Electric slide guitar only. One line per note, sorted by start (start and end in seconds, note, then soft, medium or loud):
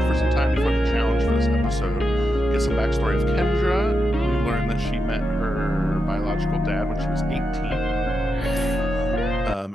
0.00 0.52 C5 loud
0.57 1.60 A#4 medium
2.01 2.68 G#4 medium
2.71 3.44 A#4 medium
3.42 4.09 G#4 medium
4.14 4.64 F4 medium
7.72 8.39 C5 medium
8.46 9.17 C#5 medium
9.18 9.54 C5 medium